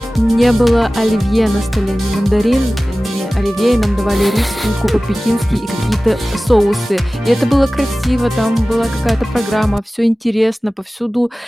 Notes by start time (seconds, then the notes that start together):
Already playing: D#3 C4 G4 A#4 C5, sub drop
0.03 C4, closed hi-hat, high bongo, shaker
0.14 D#3 C4 G4 A#4 D5, kick, closed hi-hat, shaker
0.29 closed hi-hat, high conga, shaker
0.41 C2 A#3, open hi-hat, high bongo, shaker
0.55 closed hi-hat, shaker
0.67 C4 D#4 G4 A#4 C5, kick, clap, closed hi-hat, shaker
0.81 C2, closed hi-hat, high woodblock
0.87 G#4
0.93 G4, open hi-hat, high conga, shaker
1.07 C4 D#4 G4 A#4 D5, closed hi-hat, low conga, shaker
1.20 C2 C4, kick, closed hi-hat, shaker
1.35 closed hi-hat
1.46 A#3 C4 D#4 G4 A#4 D5, open hi-hat, high conga, shaker
1.61 A#1 C5, closed hi-hat, shaker
1.73 C4, kick, clap, closed hi-hat, high woodblock, shaker
1.87 D#3 C4 D4 G4 A#4 C5, closed hi-hat, shaker
1.99 C2 G4, open hi-hat, shaker
2.13 C4, closed hi-hat, high bongo, low conga, high woodblock, shaker
2.26 D#3 C4 G4 A#4 D5, kick, closed hi-hat, shaker
2.40 closed hi-hat, high bongo, high conga, shaker
2.52 C2 A#3, open hi-hat, high woodblock, shaker
2.67 closed hi-hat, shaker
2.78 C4 D#4 G4 A#4 C5, kick, clap, closed hi-hat, shaker
2.92 C2, closed hi-hat
3.05 G4, open hi-hat, high bongo, high conga, shaker
3.19 C4 D#4 G4 A#4 D5, closed hi-hat, shaker
3.31 A#1 G3 D5, kick, closed hi-hat, shaker
3.46 closed hi-hat
3.56 F3 D4 F4 G4 A#4 D5, open hi-hat, high conga, shaker
3.72 A#1 G4, closed hi-hat, shaker
3.83 G3 C5, kick, clap, closed hi-hat, shaker
3.97 G3 D4 F4 G4 A#4 C5, closed hi-hat, shaker
4.09 A#1 D4, open hi-hat, shaker
4.24 G3, closed hi-hat, high bongo, shaker
4.35 D4 F4 G4 A#4 D5, kick, closed hi-hat, shaker
4.51 closed hi-hat, high conga, shaker
4.62 A#1 F3, open hi-hat, high bongo, shaker
4.77 closed hi-hat, shaker
4.89 G3 D4 F4 G4 A#4 C5, kick, clap, closed hi-hat, shaker
5.03 A#1, closed hi-hat, high woodblock
5.15 D4 A#4, open hi-hat, high conga, shaker
5.29 G3 D4 F4 G4 A#4 D5, closed hi-hat, low conga, shaker
5.41 A#1 G3, kick, closed hi-hat, shaker
5.55 closed hi-hat, shaker
5.67 F3 D4 F4 G4 A#4 D5, open hi-hat, high conga, shaker
5.81 A#1 G4, closed hi-hat, shaker
5.93 G3, kick, clap, closed hi-hat, high woodblock, shaker
6.07 G3 D4 F4 G4 A#4 C5, closed hi-hat, shaker
6.20 A#1 D4, open hi-hat, shaker
6.34 G3, closed hi-hat, high bongo, high conga, low conga, high woodblock, shaker
6.46 D4 F4 G4 A#4 D5, kick, closed hi-hat, shaker
6.60 closed hi-hat, high bongo, high conga, shaker
6.72 A#2 G3 D4 F4 G4 A#4 D5, open hi-hat, high woodblock, shaker
6.86 closed hi-hat, shaker
6.98 F3, kick, clap, closed hi-hat, shaker
7.12 A#2 D4 F4 G4 A#4 G5, closed hi-hat
7.25 G2, open hi-hat, high bongo, high conga, shaker
7.39 D4, closed hi-hat, shaker
7.52 C2 C4 D5, kick, closed hi-hat, shaker
7.66 closed hi-hat
7.77 A#3 C4 D#4 G4 A#4 D5, open hi-hat, high conga, shaker
7.91 A#1 C5, closed hi-hat, shaker
8.04 C4 C5, kick, clap, closed hi-hat, shaker
8.18 D#3 C4 D4 G4 A#4 C5, closed hi-hat, shaker
8.30 C2 G4, open hi-hat, shaker
8.44 C4, closed hi-hat, high bongo, shaker
8.56 D#3 C4 G4 A#4 D5, kick, closed hi-hat, shaker
8.71 closed hi-hat, high conga, shaker
8.83 C2 A#3, open hi-hat, high bongo, shaker
8.97 closed hi-hat, shaker
9.09 C4 D#4 G4 A#4 C5, kick, clap, closed hi-hat, shaker
9.24 C2, closed hi-hat, high woodblock
9.36 G4, open hi-hat, high conga, shaker
9.50 C4 D#4 G4 A#4 D5, closed hi-hat, low conga, shaker
9.62 C2 C4, kick, closed hi-hat, shaker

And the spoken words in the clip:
не было оливье на столе, ни мандарин, ни оливье. Нам давали рис, утку по-пекински и какие-то соусы. И это было красиво, там была какая-то программа, все интересно, повсюду